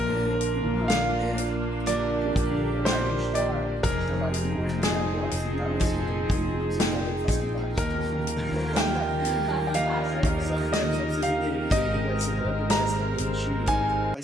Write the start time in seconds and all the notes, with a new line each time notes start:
Already playing: A#1 A#2 D3 F3 A#3 D4 F4 A#4
0.41 closed hi-hat
0.65 A#1
0.88 F3 A#3 D4 F4 A#4 D5 F5, snare, closed hi-hat
1.38 closed hi-hat
1.86 A#2 D3 F3 A#3 D4 F4 G4 A#4 D5, closed hi-hat
2.36 A#1, kick, closed hi-hat
2.85 F4 A#4 C5 D5, snare, closed hi-hat
3.34 F3 A#3 D4 A#4 D5, closed hi-hat
3.83 F1 F3 C4 D#4 G#4 A#4, kick, closed hi-hat
4.34 closed hi-hat
4.58 F1
4.82 F3 C4 D#4 F4 G#4, snare, closed hi-hat
5.31 F1, closed hi-hat
5.80 F3 C4 D#4 F4 G#4, kick, closed hi-hat
6.30 F1, kick, closed hi-hat
6.79 D#4 F4 G#4 G5, snare, closed hi-hat
7.28 A#1 C4 D#4 G#4, kick, closed hi-hat
7.77 D#2 D#3 F3 A#3 D#4 F4 G4 A#4, kick, closed hi-hat
8.27 closed hi-hat
8.52 D#2
8.76 F3 A#3 D#4 F4 G4 G5, snare, closed hi-hat
9.25 closed hi-hat
9.67 G5
9.74 D#3 F3 A#3 D#4 F4 G4 F5, closed hi-hat
10.23 D#2, kick, closed hi-hat
10.73 D#4 F4 G4 D#5, snare, closed hi-hat
11.22 A#3 D#4 G4 F5, closed hi-hat
11.70 G#1 G#3 C4 D#4 G4 D#5, kick, closed hi-hat
12.21 closed hi-hat
12.45 G#1
12.69 G4 G#4 C5 A#5, snare, closed hi-hat
13.18 G#1, closed hi-hat
13.66 G#3 C4 D#4 G#4 C5 G#5, kick, closed hi-hat